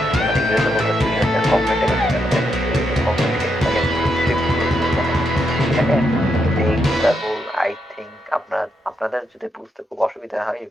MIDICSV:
0, 0, Header, 1, 6, 480
1, 0, Start_track
1, 0, Key_signature, 4, "major"
1, 0, Tempo, 436047
1, 145, Time_signature, 4, 2, 24, 8
1, 10375, End_track
2, 0, Start_track
2, 0, Title_t, "Lead electric guitar"
2, 0, Program_c, 0, 29
2, 0, Note_on_c, 0, 76, 82
2, 151, Note_off_c, 0, 76, 0
2, 156, Note_on_c, 0, 79, 97
2, 849, Note_off_c, 0, 79, 0
2, 888, Note_on_c, 0, 76, 85
2, 1110, Note_off_c, 0, 76, 0
2, 1110, Note_on_c, 0, 71, 86
2, 1340, Note_off_c, 0, 71, 0
2, 1369, Note_on_c, 0, 69, 102
2, 2289, Note_off_c, 0, 69, 0
2, 3996, Note_on_c, 0, 71, 97
2, 7441, Note_off_c, 0, 71, 0
2, 7547, Note_on_c, 0, 71, 98
2, 7752, Note_off_c, 0, 71, 0
2, 10375, End_track
3, 0, Start_track
3, 0, Title_t, "Transistor combo organ"
3, 0, Program_c, 1, 18
3, 0, Note_on_c, 1, 69, 81
3, 111, Note_off_c, 1, 69, 0
3, 160, Note_on_c, 1, 61, 63
3, 160, Note_on_c, 1, 64, 57
3, 160, Note_on_c, 1, 69, 69
3, 2034, Note_off_c, 1, 61, 0
3, 2034, Note_off_c, 1, 64, 0
3, 2034, Note_off_c, 1, 69, 0
3, 2071, Note_on_c, 1, 63, 79
3, 2073, Note_on_c, 1, 66, 71
3, 2077, Note_on_c, 1, 71, 86
3, 3951, Note_off_c, 1, 63, 0
3, 3952, Note_off_c, 1, 66, 0
3, 3954, Note_off_c, 1, 71, 0
3, 3979, Note_on_c, 1, 71, 86
3, 3981, Note_on_c, 1, 68, 72
3, 3990, Note_on_c, 1, 64, 77
3, 7433, Note_off_c, 1, 71, 0
3, 7434, Note_off_c, 1, 68, 0
3, 7438, Note_off_c, 1, 64, 0
3, 7540, Note_on_c, 1, 64, 76
3, 7549, Note_on_c, 1, 68, 79
3, 7549, Note_on_c, 1, 71, 92
3, 7740, Note_off_c, 1, 64, 0
3, 7744, Note_off_c, 1, 71, 0
3, 7745, Note_off_c, 1, 68, 0
3, 10375, End_track
4, 0, Start_track
4, 0, Title_t, "Distorted electric guitar"
4, 0, Program_c, 2, 30
4, 0, Note_on_c, 2, 50, 74
4, 0, Note_on_c, 2, 57, 61
4, 0, Note_on_c, 2, 62, 73
4, 127, Note_off_c, 2, 62, 0
4, 130, Note_off_c, 2, 50, 0
4, 154, Note_off_c, 2, 57, 0
4, 155, Note_on_c, 2, 45, 99
4, 176, Note_on_c, 2, 52, 110
4, 199, Note_on_c, 2, 57, 105
4, 362, Note_off_c, 2, 57, 0
4, 375, Note_on_c, 2, 57, 68
4, 413, Note_off_c, 2, 52, 0
4, 426, Note_on_c, 2, 52, 57
4, 604, Note_off_c, 2, 45, 0
4, 617, Note_on_c, 2, 45, 83
4, 632, Note_off_c, 2, 52, 0
4, 645, Note_on_c, 2, 52, 94
4, 656, Note_off_c, 2, 57, 0
4, 669, Note_on_c, 2, 57, 100
4, 1322, Note_off_c, 2, 57, 0
4, 1335, Note_on_c, 2, 57, 80
4, 1370, Note_off_c, 2, 52, 0
4, 1383, Note_on_c, 2, 52, 57
4, 1568, Note_off_c, 2, 45, 0
4, 1581, Note_on_c, 2, 45, 70
4, 1595, Note_off_c, 2, 52, 0
4, 1608, Note_on_c, 2, 52, 77
4, 1611, Note_off_c, 2, 57, 0
4, 1624, Note_on_c, 2, 57, 87
4, 1803, Note_off_c, 2, 57, 0
4, 1816, Note_on_c, 2, 57, 64
4, 1850, Note_off_c, 2, 52, 0
4, 1863, Note_on_c, 2, 52, 58
4, 2046, Note_off_c, 2, 57, 0
4, 2049, Note_off_c, 2, 45, 0
4, 2069, Note_on_c, 2, 47, 84
4, 2070, Note_off_c, 2, 52, 0
4, 2091, Note_on_c, 2, 54, 100
4, 2112, Note_on_c, 2, 59, 104
4, 2296, Note_off_c, 2, 59, 0
4, 2310, Note_on_c, 2, 59, 65
4, 2347, Note_off_c, 2, 54, 0
4, 2360, Note_on_c, 2, 54, 60
4, 2529, Note_off_c, 2, 47, 0
4, 2542, Note_on_c, 2, 47, 82
4, 2560, Note_off_c, 2, 54, 0
4, 2574, Note_on_c, 2, 54, 96
4, 2578, Note_off_c, 2, 59, 0
4, 2591, Note_on_c, 2, 59, 83
4, 3245, Note_off_c, 2, 59, 0
4, 3258, Note_on_c, 2, 59, 61
4, 3296, Note_off_c, 2, 54, 0
4, 3309, Note_on_c, 2, 54, 53
4, 3473, Note_off_c, 2, 47, 0
4, 3487, Note_on_c, 2, 47, 75
4, 3501, Note_off_c, 2, 54, 0
4, 3515, Note_on_c, 2, 54, 83
4, 3516, Note_off_c, 2, 59, 0
4, 3529, Note_on_c, 2, 59, 82
4, 3717, Note_off_c, 2, 59, 0
4, 3730, Note_on_c, 2, 59, 61
4, 3761, Note_off_c, 2, 54, 0
4, 3774, Note_on_c, 2, 54, 53
4, 3962, Note_off_c, 2, 47, 0
4, 3964, Note_off_c, 2, 59, 0
4, 3971, Note_on_c, 2, 40, 84
4, 3986, Note_off_c, 2, 54, 0
4, 4001, Note_on_c, 2, 47, 108
4, 4014, Note_on_c, 2, 52, 101
4, 7526, Note_off_c, 2, 40, 0
4, 7531, Note_on_c, 2, 40, 81
4, 7545, Note_off_c, 2, 47, 0
4, 7549, Note_on_c, 2, 47, 97
4, 7570, Note_off_c, 2, 52, 0
4, 7574, Note_on_c, 2, 52, 94
4, 7750, Note_off_c, 2, 40, 0
4, 7760, Note_off_c, 2, 47, 0
4, 7772, Note_off_c, 2, 52, 0
4, 10375, End_track
5, 0, Start_track
5, 0, Title_t, "Fingered electric bass"
5, 0, Program_c, 3, 33
5, 0, Note_on_c, 3, 32, 85
5, 145, Note_off_c, 3, 32, 0
5, 145, Note_on_c, 3, 33, 95
5, 326, Note_off_c, 3, 33, 0
5, 383, Note_on_c, 3, 33, 85
5, 565, Note_off_c, 3, 33, 0
5, 629, Note_on_c, 3, 33, 90
5, 808, Note_off_c, 3, 33, 0
5, 873, Note_on_c, 3, 45, 86
5, 1051, Note_off_c, 3, 45, 0
5, 1111, Note_on_c, 3, 33, 93
5, 1289, Note_off_c, 3, 33, 0
5, 1341, Note_on_c, 3, 45, 89
5, 1523, Note_off_c, 3, 45, 0
5, 1608, Note_on_c, 3, 34, 93
5, 1961, Note_off_c, 3, 34, 0
5, 2066, Note_on_c, 3, 35, 94
5, 2247, Note_off_c, 3, 35, 0
5, 2306, Note_on_c, 3, 35, 91
5, 2486, Note_off_c, 3, 35, 0
5, 2532, Note_on_c, 3, 47, 87
5, 2718, Note_off_c, 3, 47, 0
5, 2781, Note_on_c, 3, 35, 90
5, 2964, Note_off_c, 3, 35, 0
5, 3022, Note_on_c, 3, 35, 84
5, 3204, Note_off_c, 3, 35, 0
5, 3259, Note_on_c, 3, 40, 87
5, 3442, Note_off_c, 3, 40, 0
5, 3496, Note_on_c, 3, 45, 82
5, 3681, Note_off_c, 3, 45, 0
5, 3721, Note_on_c, 3, 42, 84
5, 3911, Note_off_c, 3, 42, 0
5, 3973, Note_on_c, 3, 28, 86
5, 7430, Note_off_c, 3, 28, 0
5, 7525, Note_on_c, 3, 28, 81
5, 7732, Note_off_c, 3, 28, 0
5, 10375, End_track
6, 0, Start_track
6, 0, Title_t, "Drums"
6, 149, Note_on_c, 9, 36, 120
6, 150, Note_on_c, 9, 51, 88
6, 259, Note_off_c, 9, 36, 0
6, 260, Note_off_c, 9, 51, 0
6, 389, Note_on_c, 9, 36, 81
6, 389, Note_on_c, 9, 51, 68
6, 499, Note_off_c, 9, 36, 0
6, 499, Note_off_c, 9, 51, 0
6, 628, Note_on_c, 9, 51, 85
6, 637, Note_on_c, 9, 38, 107
6, 738, Note_off_c, 9, 51, 0
6, 747, Note_off_c, 9, 38, 0
6, 866, Note_on_c, 9, 51, 67
6, 976, Note_off_c, 9, 51, 0
6, 1105, Note_on_c, 9, 51, 86
6, 1107, Note_on_c, 9, 36, 100
6, 1215, Note_off_c, 9, 51, 0
6, 1217, Note_off_c, 9, 36, 0
6, 1343, Note_on_c, 9, 51, 65
6, 1347, Note_on_c, 9, 36, 87
6, 1453, Note_off_c, 9, 51, 0
6, 1457, Note_off_c, 9, 36, 0
6, 1585, Note_on_c, 9, 51, 81
6, 1593, Note_on_c, 9, 38, 106
6, 1695, Note_off_c, 9, 51, 0
6, 1703, Note_off_c, 9, 38, 0
6, 1834, Note_on_c, 9, 51, 63
6, 1944, Note_off_c, 9, 51, 0
6, 2068, Note_on_c, 9, 36, 113
6, 2069, Note_on_c, 9, 51, 92
6, 2178, Note_off_c, 9, 36, 0
6, 2179, Note_off_c, 9, 51, 0
6, 2307, Note_on_c, 9, 36, 86
6, 2308, Note_on_c, 9, 51, 73
6, 2417, Note_off_c, 9, 36, 0
6, 2418, Note_off_c, 9, 51, 0
6, 2546, Note_on_c, 9, 51, 88
6, 2555, Note_on_c, 9, 38, 97
6, 2656, Note_off_c, 9, 51, 0
6, 2665, Note_off_c, 9, 38, 0
6, 2782, Note_on_c, 9, 51, 64
6, 2892, Note_off_c, 9, 51, 0
6, 3023, Note_on_c, 9, 36, 101
6, 3024, Note_on_c, 9, 51, 92
6, 3133, Note_off_c, 9, 36, 0
6, 3134, Note_off_c, 9, 51, 0
6, 3259, Note_on_c, 9, 51, 72
6, 3261, Note_on_c, 9, 36, 84
6, 3370, Note_off_c, 9, 51, 0
6, 3371, Note_off_c, 9, 36, 0
6, 3501, Note_on_c, 9, 51, 97
6, 3510, Note_on_c, 9, 38, 110
6, 3611, Note_off_c, 9, 51, 0
6, 3620, Note_off_c, 9, 38, 0
6, 3743, Note_on_c, 9, 51, 68
6, 3854, Note_off_c, 9, 51, 0
6, 3976, Note_on_c, 9, 49, 89
6, 3978, Note_on_c, 9, 36, 102
6, 4086, Note_off_c, 9, 49, 0
6, 4088, Note_off_c, 9, 36, 0
6, 4221, Note_on_c, 9, 36, 59
6, 4225, Note_on_c, 9, 49, 41
6, 4331, Note_off_c, 9, 36, 0
6, 4335, Note_off_c, 9, 49, 0
6, 4346, Note_on_c, 9, 57, 40
6, 4456, Note_off_c, 9, 57, 0
6, 4462, Note_on_c, 9, 36, 60
6, 4469, Note_on_c, 9, 49, 41
6, 4572, Note_off_c, 9, 36, 0
6, 4579, Note_off_c, 9, 49, 0
6, 4581, Note_on_c, 9, 57, 38
6, 4691, Note_off_c, 9, 57, 0
6, 4700, Note_on_c, 9, 36, 58
6, 4700, Note_on_c, 9, 49, 45
6, 4810, Note_off_c, 9, 36, 0
6, 4810, Note_off_c, 9, 49, 0
6, 4820, Note_on_c, 9, 57, 45
6, 4930, Note_off_c, 9, 57, 0
6, 4944, Note_on_c, 9, 36, 57
6, 4949, Note_on_c, 9, 49, 47
6, 5054, Note_off_c, 9, 36, 0
6, 5059, Note_off_c, 9, 49, 0
6, 5065, Note_on_c, 9, 57, 46
6, 5175, Note_off_c, 9, 57, 0
6, 5183, Note_on_c, 9, 36, 61
6, 5184, Note_on_c, 9, 49, 42
6, 5293, Note_off_c, 9, 36, 0
6, 5294, Note_off_c, 9, 49, 0
6, 5301, Note_on_c, 9, 57, 49
6, 5412, Note_off_c, 9, 57, 0
6, 5420, Note_on_c, 9, 49, 48
6, 5424, Note_on_c, 9, 36, 61
6, 5530, Note_off_c, 9, 49, 0
6, 5534, Note_off_c, 9, 36, 0
6, 5548, Note_on_c, 9, 57, 45
6, 5659, Note_off_c, 9, 57, 0
6, 5665, Note_on_c, 9, 36, 62
6, 5666, Note_on_c, 9, 49, 43
6, 5775, Note_off_c, 9, 36, 0
6, 5776, Note_off_c, 9, 49, 0
6, 5785, Note_on_c, 9, 57, 52
6, 5895, Note_off_c, 9, 57, 0
6, 5907, Note_on_c, 9, 36, 69
6, 5912, Note_on_c, 9, 49, 53
6, 6017, Note_off_c, 9, 36, 0
6, 6022, Note_off_c, 9, 49, 0
6, 6031, Note_on_c, 9, 57, 57
6, 6141, Note_off_c, 9, 57, 0
6, 6154, Note_on_c, 9, 38, 81
6, 6264, Note_off_c, 9, 38, 0
6, 6284, Note_on_c, 9, 38, 93
6, 6388, Note_on_c, 9, 48, 87
6, 6394, Note_off_c, 9, 38, 0
6, 6498, Note_off_c, 9, 48, 0
6, 6506, Note_on_c, 9, 48, 85
6, 6616, Note_off_c, 9, 48, 0
6, 6626, Note_on_c, 9, 48, 83
6, 6736, Note_off_c, 9, 48, 0
6, 6746, Note_on_c, 9, 47, 94
6, 6856, Note_off_c, 9, 47, 0
6, 6859, Note_on_c, 9, 47, 89
6, 6969, Note_off_c, 9, 47, 0
6, 6979, Note_on_c, 9, 45, 98
6, 7089, Note_off_c, 9, 45, 0
6, 7095, Note_on_c, 9, 45, 89
6, 7205, Note_off_c, 9, 45, 0
6, 7222, Note_on_c, 9, 45, 101
6, 7332, Note_off_c, 9, 45, 0
6, 7335, Note_on_c, 9, 43, 88
6, 7445, Note_off_c, 9, 43, 0
6, 7460, Note_on_c, 9, 43, 98
6, 7530, Note_on_c, 9, 49, 99
6, 7532, Note_on_c, 9, 36, 102
6, 7539, Note_on_c, 9, 38, 95
6, 7570, Note_off_c, 9, 43, 0
6, 7640, Note_off_c, 9, 49, 0
6, 7642, Note_off_c, 9, 36, 0
6, 7649, Note_off_c, 9, 38, 0
6, 10375, End_track
0, 0, End_of_file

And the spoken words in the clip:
মানে ইউএসএ বলতেছে ইউএসএ গভর্নমেন্টের কাছে গেল এবং সেই ইউএসএ গভর্নমেন্ট হেড থাকে মেরিল স্ট্রিপ হচ্ছে ওইখানে। থাকে and he played the role I think আপনার আপনাদের যদি বুঝতে খুব অসুবিধা হয়